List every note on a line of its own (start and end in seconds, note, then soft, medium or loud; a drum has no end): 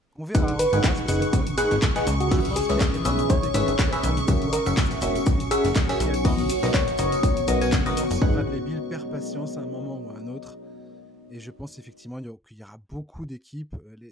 0.35 0.44 G#1 loud
0.35 0.52 D#4 medium
0.35 0.52 G#4 medium
0.35 4.98 G#4 medium
0.35 0.52 B4 medium
0.35 0.52 F#5 medium
0.35 8.23 C#6 medium
0.35 kick loud
0.35 closed hi-hat medium
0.35 shaker medium
0.35 shaker soft
0.48 closed hi-hat medium
0.59 0.76 B4 loud
0.59 4.98 D#6 medium
0.59 open hi-hat loud
0.59 shaker medium
0.73 0.80 G#1 loud
0.73 1.06 D#4 medium
0.73 1.06 G#4 medium
0.73 1.06 B4 medium
0.73 1.06 F#5 medium
0.73 closed hi-hat soft
0.73 shaker soft
0.84 kick loud
0.84 snare loud
0.84 clap loud
0.84 closed hi-hat medium
0.84 shaker medium
0.84 shaker soft
0.97 closed hi-hat medium
0.97 shaker soft
1.08 1.26 F#1 medium
1.08 1.36 D#4 medium
1.08 1.36 G#4 medium
1.08 1.36 B4 medium
1.08 1.36 F#5 medium
1.08 open hi-hat loud
1.08 shaker medium
1.13 2.96 A#5 medium
1.22 closed hi-hat soft
1.22 shaker soft
1.33 1.42 C#2 medium
1.33 kick loud
1.33 closed hi-hat medium
1.33 shaker medium
1.33 shaker soft
1.47 closed hi-hat medium
1.47 shaker soft
1.58 1.75 D#4 medium
1.58 1.74 G#4 loud
1.58 1.75 G#4 medium
1.58 1.75 B4 medium
1.58 1.75 F#5 loud
1.58 open hi-hat loud
1.58 shaker medium
1.71 1.79 G#1 medium
1.71 snare soft
1.71 closed hi-hat soft
1.71 shaker soft
1.82 kick loud
1.82 snare loud
1.82 clap loud
1.82 closed hi-hat medium
1.82 shaker medium
1.82 shaker soft
1.96 2.06 D#4 medium
1.96 2.10 G#4 medium
1.96 2.06 G#4 medium
1.96 2.06 B4 medium
1.96 2.06 F#5 loud
1.96 snare medium
1.96 closed hi-hat medium
1.96 shaker soft
2.07 2.62 C#2 loud
2.07 4.98 C#4 medium
2.07 open hi-hat loud
2.07 shaker medium
2.20 2.27 F#4 medium
2.20 closed hi-hat soft
2.20 shaker soft
2.31 2.49 C#4 medium
2.31 2.40 F#4 medium
2.31 2.49 G#4 medium
2.31 2.49 B4 medium
2.31 2.49 E5 medium
2.31 kick loud
2.31 closed hi-hat medium
2.31 open hi-hat medium
2.31 shaker soft
2.45 closed hi-hat medium
2.45 shaker soft
2.56 2.72 G#4 loud
2.56 open hi-hat loud
2.56 shaker medium
2.69 2.77 C#2 loud
2.69 3.03 C#4 medium
2.69 3.03 G#4 medium
2.69 3.03 B4 medium
2.69 3.03 E5 medium
2.69 snare soft
2.69 closed hi-hat soft
2.69 shaker soft
2.80 kick loud
2.80 snare loud
2.80 clap loud
2.80 closed hi-hat medium
2.80 shaker soft
2.80 shaker medium
2.94 closed hi-hat medium
2.94 shaker soft
3.05 3.22 B1 medium
3.05 3.32 C#4 medium
3.05 3.32 G#4 medium
3.05 3.32 B4 medium
3.05 3.32 E5 medium
3.05 open hi-hat loud
3.05 shaker medium
3.19 closed hi-hat soft
3.19 shaker soft
3.30 3.79 C#5 loud
3.30 kick loud
3.30 closed hi-hat medium
3.30 shaker medium
3.30 shaker soft
3.43 closed hi-hat medium
3.43 shaker soft
3.54 3.63 G#1 medium
3.54 3.72 C#4 medium
3.54 3.72 G#4 medium
3.54 3.72 B4 medium
3.54 3.72 E5 loud
3.54 open hi-hat loud
3.54 shaker medium
3.68 3.75 G#1 medium
3.68 closed hi-hat soft
3.68 shaker soft
3.79 kick loud
3.79 snare loud
3.79 clap loud
3.79 closed hi-hat medium
3.79 shaker medium
3.79 shaker soft
3.93 4.08 C#4 loud
3.93 4.08 G#4 medium
3.93 4.08 B4 medium
3.93 4.08 E5 loud
3.93 closed hi-hat medium
3.93 shaker soft
4.03 4.21 B1 medium
4.03 open hi-hat loud
4.03 shaker medium
4.17 closed hi-hat soft
4.17 shaker soft
4.28 4.37 F#1 loud
4.28 4.46 C#4 medium
4.28 8.22 F#4 medium
4.28 4.46 F#4 medium
4.28 4.46 A#4 medium
4.28 4.46 E5 medium
4.28 kick loud
4.28 closed hi-hat medium
4.28 tambourine medium
4.28 shaker medium
4.28 shaker soft
4.42 closed hi-hat medium
4.42 tambourine soft
4.47 8.22 C#5 medium
4.52 4.69 A#4 loud
4.52 6.90 G#5 medium
4.52 open hi-hat loud
4.52 shaker medium
4.66 4.74 F#1 loud
4.66 4.99 C#4 medium
4.66 4.99 F#4 medium
4.66 4.99 A#4 medium
4.66 4.99 E5 medium
4.66 closed hi-hat soft
4.66 tambourine medium
4.66 shaker soft
4.77 kick loud
4.77 snare loud
4.77 clap loud
4.77 closed hi-hat medium
4.77 shaker soft
4.77 shaker medium
4.91 closed hi-hat medium
4.91 tambourine soft
4.91 shaker soft
5.01 5.19 E1 medium
5.01 5.29 C#4 medium
5.01 5.29 F#4 medium
5.01 5.29 A#4 medium
5.01 5.29 E5 medium
5.01 open hi-hat loud
5.01 shaker medium
5.16 closed hi-hat soft
5.16 tambourine loud
5.16 shaker soft
5.26 5.35 A#1 medium
5.26 kick loud
5.26 closed hi-hat medium
5.26 tambourine medium
5.26 shaker medium
5.26 shaker soft
5.40 closed hi-hat medium
5.40 tambourine soft
5.40 shaker soft
5.51 5.69 C#4 medium
5.51 5.69 F#4 medium
5.51 5.67 G#4 medium
5.51 5.69 A#4 medium
5.51 5.69 E5 loud
5.51 open hi-hat loud
5.51 shaker medium
5.64 5.72 F#1 medium
5.64 snare soft
5.64 closed hi-hat soft
5.64 tambourine medium
5.64 shaker soft
5.75 kick loud
5.75 snare loud
5.75 clap loud
5.75 closed hi-hat medium
5.75 tambourine medium
5.75 shaker medium
5.75 shaker soft
5.89 5.99 C#4 loud
5.89 5.99 F#4 medium
5.89 6.04 G#4 loud
5.89 5.99 A#4 medium
5.89 5.99 E5 loud
5.89 snare medium
5.89 closed hi-hat medium
5.89 tambourine soft
5.89 shaker soft
6.00 6.56 B1 loud
6.00 8.22 B3 medium
6.00 open hi-hat loud
6.00 shaker medium
6.14 closed hi-hat soft
6.14 tambourine medium
6.14 shaker soft
6.25 6.42 B3 medium
6.25 6.42 F#4 medium
6.25 6.42 A#4 medium
6.25 6.42 D#5 medium
6.25 kick loud
6.25 closed hi-hat medium
6.25 open hi-hat medium
6.25 tambourine medium
6.25 shaker soft
6.38 closed hi-hat medium
6.38 tambourine soft
6.38 shaker soft
6.49 open hi-hat loud
6.49 shaker medium
6.63 6.70 B1 loud
6.63 6.96 B3 medium
6.63 6.96 F#4 medium
6.63 6.96 A#4 medium
6.63 6.96 D#5 medium
6.63 snare medium
6.63 closed hi-hat soft
6.63 tambourine medium
6.63 shaker soft
6.74 6.90 C#5 loud
6.74 kick loud
6.74 snare loud
6.74 clap loud
6.74 closed hi-hat medium
6.74 tambourine medium
6.74 shaker soft
6.74 shaker medium
6.87 closed hi-hat medium
6.87 tambourine soft
6.87 shaker soft
6.98 7.16 F#1 medium
6.98 7.26 B3 medium
6.98 7.26 F#4 medium
6.98 7.26 A#4 medium
6.98 7.68 C#5 loud
6.98 7.26 D#5 medium
6.98 open hi-hat loud
6.98 shaker medium
7.12 closed hi-hat soft
7.12 tambourine medium
7.12 shaker soft
7.23 kick loud
7.23 closed hi-hat medium
7.23 tambourine medium
7.23 shaker soft
7.23 shaker medium
7.37 closed hi-hat medium
7.37 tambourine soft
7.37 shaker soft
7.48 7.79 B1 loud
7.48 7.59 B3 medium
7.48 7.59 F#4 medium
7.48 7.59 A#4 medium
7.48 7.59 D#5 loud
7.48 open hi-hat loud
7.48 shaker medium
7.61 7.77 B3 medium
7.61 7.77 F#4 medium
7.61 7.77 A#4 medium
7.61 7.77 G#5 medium
7.61 closed hi-hat soft
7.61 tambourine medium
7.61 shaker soft
7.72 kick loud
7.72 snare loud
7.72 clap loud
7.72 closed hi-hat medium
7.72 tambourine medium
7.72 shaker medium
7.72 shaker soft
7.86 7.93 F#1 medium
7.86 8.02 B3 medium
7.86 8.02 F#4 medium
7.86 8.02 A#4 medium
7.86 8.02 D#5 loud
7.86 closed hi-hat medium
7.86 tambourine soft
7.86 shaker soft
7.97 open hi-hat loud
7.97 shaker medium
8.11 8.18 F#1 medium
8.11 closed hi-hat soft
8.11 tambourine medium
8.11 shaker soft
8.22 8.44 G#1 loud
8.22 8.40 D#4 medium
8.22 10.14 G#4 medium
8.22 8.40 G#4 medium
8.22 8.40 B4 medium
8.22 8.40 F#5 medium
8.22 kick loud
8.30 10.14 D#5 medium
8.37 10.14 A#5 medium